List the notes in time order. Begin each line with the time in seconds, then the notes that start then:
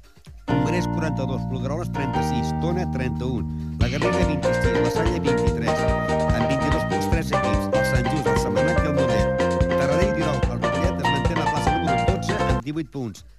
0.48 A#1 D4 F4 A#4
1.94 D4 F4 A#4
2.13 D#2 D#4 G4 A#4
3.81 A#1, kick, crash
4.01 D4 F4 A#4 D5, cross-stick, closed hi-hat
4.11 F2 D4 F4 A#4, closed hi-hat
4.22 kick, closed hi-hat
4.42 A#1 D4 F4 A#4 C5, closed hi-hat
4.54 closed hi-hat
4.64 A#4, kick, closed hi-hat
4.74 D4 F4 A#4, cross-stick
4.85 closed hi-hat
4.95 A#1 D4 F4 A4 A#4, closed hi-hat
5.06 kick, cross-stick, closed hi-hat
5.15 F2
5.25 A#1 D4 F4 A#4, closed hi-hat
5.37 closed hi-hat
5.47 D#2, kick, closed hi-hat
5.66 D#4 G4 A#4 D#5, cross-stick, closed hi-hat
5.77 A#1 D#4 G4 A#4 D#5, closed hi-hat
5.84 D#5
5.88 D#5, kick, closed hi-hat
5.99 D#5
6.06 D#2 D#4 G4 A#4 D#5, closed hi-hat
6.13 D#5
6.20 D#5, closed hi-hat
6.28 D#5, kick, closed hi-hat
6.36 D#4 G4 A#4 D#5
6.41 D#5, cross-stick
6.51 D#5, closed hi-hat
6.59 D#2 D#4 G4 A#4 D#5, closed hi-hat
6.67 D#5
6.71 D#5, kick, cross-stick, closed hi-hat
6.81 A#1
6.90 G2 D#4 G4 A#4, closed hi-hat
7.03 closed hi-hat
7.12 C2, kick, closed hi-hat
7.32 D#4 G4 C5 D5, cross-stick, closed hi-hat
7.42 G2 D#4 G4 C5, closed hi-hat
7.53 kick, closed hi-hat
7.73 C2 D#4 G4 C5, closed hi-hat
7.85 closed hi-hat
7.95 kick, closed hi-hat
8.04 D#4 G4 C5, cross-stick
8.16 closed hi-hat
8.24 C2 D#4 G4 A#4, closed hi-hat
8.36 kick, cross-stick, closed hi-hat
8.47 G2
8.56 D#2 D#4 G4 C5, closed hi-hat
8.68 closed hi-hat
8.76 F2 D5, kick, closed hi-hat
8.97 F4 A#4 C5, closed hi-hat
9.05 F4 A#4 C5
9.09 C2 C5, closed hi-hat
9.19 C5, kick, closed hi-hat
9.26 C5
9.35 F4 C5
9.39 F2 A#4 C5, cross-stick, closed hi-hat
9.49 C5, closed hi-hat
9.57 F2 C5, kick
9.61 closed hi-hat
9.66 F4 A4 C5
9.70 C5, cross-stick
9.80 C5, closed hi-hat
9.88 F2 F4 A4 C5, closed hi-hat
9.95 C5
10.02 D2 C5, kick, cross-stick, closed hi-hat
10.21 C2 F4 A4 C5, closed hi-hat
10.33 closed hi-hat
10.43 A#1, kick, closed hi-hat, cowbell
10.62 F4 A#4 D5, cross-stick, closed hi-hat
10.72 F2 F4 A#4 D5, closed hi-hat
10.84 kick, closed hi-hat, cowbell
11.03 A#1 F4 A#4 D5 A#5, closed hi-hat
11.16 closed hi-hat
11.25 kick, closed hi-hat, cowbell
11.36 F4 A#4 D5, cross-stick
11.46 A5, closed hi-hat
11.56 A#1 F4 A#4 D5, closed hi-hat
11.67 G5, kick, cross-stick, closed hi-hat, cowbell
11.77 F2
11.87 A#1 F4 A#4 D5 F5, closed hi-hat
11.98 closed hi-hat
12.08 A1, kick, closed hi-hat, cowbell
12.29 F4 A4 C5, cross-stick, closed hi-hat
12.39 C2 F4 A4 C5, closed hi-hat
12.49 kick, closed hi-hat, cowbell